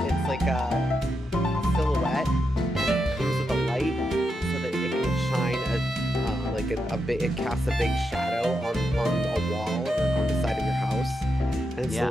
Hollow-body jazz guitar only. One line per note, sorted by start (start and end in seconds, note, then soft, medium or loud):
2.76 2.88 C5 medium
2.88 3.18 B4 medium
3.20 3.47 G4 medium
3.50 3.69 G4 medium
3.69 3.80 F4 medium
3.80 4.12 E4 medium
4.12 4.30 G4 medium
4.30 4.72 F4 medium
4.74 4.92 F4 medium
4.92 5.04 G4 medium
5.04 5.54 A4 medium
5.54 6.46 C5 medium
7.71 7.82 F5 medium
7.82 8.13 E5 medium
8.13 8.41 C5 medium
8.44 8.62 C5 medium
8.62 8.73 A#4 medium
8.75 8.92 A4 medium
8.94 9.06 A#4 medium
9.06 9.36 C5 medium
9.36 9.66 A4 medium
9.67 9.72 A4 medium
9.85 10.43 C5 medium
10.47 11.36 E5 medium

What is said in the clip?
It's like a a silhouette and it comes with a light so that it can shine a uh like a, a bit it casts a big shadow on on a wall or on the side of your house. And it's yeah.